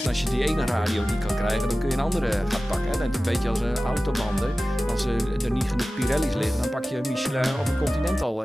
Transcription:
<<
  \new Staff \with { instrumentName = "Soft synth lead" } { \time 4/4 \key f \dorian \tempo 4 = 146 r4 ees''4 f''4 ees''8 d''8 | r2 c''2 | r4 b'4 d''4 c''8 b'8 | r2 b'2 |
r4 ees''4 f''4 ees''8 d''8 | }
  \new Staff \with { instrumentName = "Grand piano" } { \time 4/4 \key f \dorian <f f'>8 <g g'>8. <f f'>8 <aes aes'>16 <g g'>8 <f f'>8 <g g'>8 <aes aes'>8 | <f f'>8 <g g'>8. <f f'>8 <aes aes'>16 <g g'>8 <f f'>8 <c' c''>4 | <g g'>8 <aes aes'>8. <g g'>8 <aes aes'>16 <g g'>8 <f f'>8 <g g'>8 <aes aes'>8 | <g g'>8 <aes aes'>8. <g g'>8 <b b'>16 <aes aes'>8 <g g'>8 <d' d''>4 |
<c' c''>8 <d' d''>8. <c' c''>8 <ees' ees''>16 <d' d''>8 <c' c''>8 <d' d''>8 <ees' ees''>8 | }
  \new Staff \with { instrumentName = "808-style bass" } { \clef bass \time 4/4 \key f \dorian f,,4. f,8. c,16 f,,8 f,,4~ | f,,4. f,,8 ees,,16 f,,16 f,,8 f,,8 f,8 | g,,4 f,,8 g,,4 g,,8 g,,4~ | g,,4. g,,8 r8 g,,8. d16 c,8 |
r4. c8. g,16 c,8 c,4 | }
  \new DrumStaff \with { instrumentName = "Drums" } \drummode { \time 4/4 hh8 hh8 hh8 hh8 <hc hh sn>8 hh8 hh8 hh16 hh16 | hh8 hh8 hh8 hh8 <hc hh sn>8 hh8 hh8 hh16 hh16 | hh8 hh8 hh8 hh8 <hc hh sn>8 hh8 hh8 hh16 hh16 | hh8 hh8 hh8 hh8 <hc hh sn>8 hh32 hh32 hh32 hh32 hh8 hho8 |
hh8 hh8 hh8 hh8 <hc hh sn>8 hh8 hh8 hh16 hh16 | }
>>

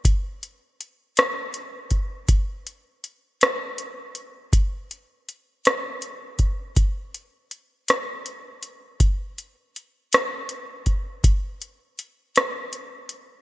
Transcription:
\new DrumStaff \with { instrumentName = "Drums" } \drummode { \time 6/8 \tempo 4. = 54 <hh bd>8 hh8 hh8 <hh ss>8 hh8 <hh bd>8 | <hh bd>8 hh8 hh8 <hh ss>8 hh8 hh8 | <hh bd>8 hh8 hh8 <hh ss>8 hh8 <hh bd>8 | <hh bd>8 hh8 hh8 <hh ss>8 hh8 hh8 |
<hh bd>8 hh8 hh8 <hh ss>8 hh8 <hh bd>8 | <hh bd>8 hh8 hh8 <hh ss>8 hh8 hh8 | }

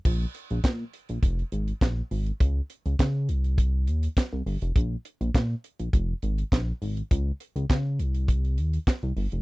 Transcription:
<<
  \new Staff \with { instrumentName = "Analog synth bass" } { \clef bass \time 4/4 \key c \phrygian \tempo 4 = 102 bes,,8 r16 bes,,16 bes,8 r16 bes,,16 f,,8 aes,,8 bes,,8 aes,,8 | des,8 r16 des,16 des8 c,4 ees,8 r16 c,16 g,,16 f,,16 | bes,,8 r16 bes,,16 bes,8 r16 bes,,16 f,,8 aes,,8 bes,,8 aes,,8 | des,8 r16 des,16 des8 c,4 ees,8 r16 c,16 g,,16 f,,16 | }
  \new DrumStaff \with { instrumentName = "Drums" } \drummode { \time 4/4 <cymc bd>8 hh16 hh16 <hc hh bd sn>8 hh16 hh16 <hh bd>16 hh16 hh16 hh16 <hc hh bd sn>8 hho16 hh16 | <hh bd>8 hh16 hh16 <hc hh bd sn>8 hh16 hh16 <hh bd>8 hh16 hh16 <hc hh bd sn>8 hho16 hh16 | <hh bd>8 hh16 hh16 <hc hh bd sn>8 hh16 hh16 <hh bd>8 hh16 hh16 <hc hh bd sn>8 hho16 hh16 | <hh bd>8 hh16 hh16 <hc hh bd sn>8 hh16 hh16 <hh bd>16 hh16 hh16 hh16 <hc hh bd sn>16 hh16 hho16 hh16 | }
>>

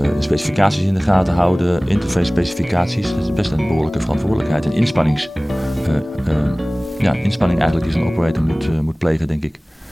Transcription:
<<
  \new Staff \with { instrumentName = "Tine electric piano" } { \time 4/4 \key d \major \tempo 4 = 110 << { r1 | r2 r8 ais''16 fis''16 e''4 | r4 a''16 fis''16 d''16 b'8 r4. r16 | r1 | } \\ { <b e' fis' d''>4. r8 <c' e' a' d''>8 <c' e' a' b' c''>4 <c' e' a' b'>8 | <b d' a' cis''>4. <ais e' fis' cis''>4 <g ais e' fis' cis''>4 <ais e' fis' cis''>8 | <b e' fis' d''>4. r8 <c' e' a' d''>8 <c' e' a' d''>4 <c' e' a' d''>8 | <b d' a' cis''>4. <ais e' fis' cis''>4 <ais e' fis' cis''>4 <ais e' fis' ais'>8 | } >> }
  \new Staff \with { instrumentName = "Slap bass" } { \clef bass \time 4/4 \key d \major d,8 r16 d16 d8 r16 d,16 c,16 c,16 c8 r16 c,16 a,,16 ais,,16 | b,,8 r16 b,16 b,8 ais,,8. ais,,16 ais,8 r16 ais,,16 c,16 cis,16 | d,8 r16 d16 d8 r16 d,16 c,16 c,16 c8 r16 c,16 a,,16 ais,,16 | b,,8 r16 b,16 b,8 ais,,8. ais,,16 ais,8 r16 ais,,16 c,16 cis,16 | }
>>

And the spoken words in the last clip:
specificaties in de gaten houden, interface specificaties. Dat is best een behoorlijke verantwoordelijkheid. En inspannings, ja, inspanning eigenlijk is een operator moet, moet plegen, denk ik.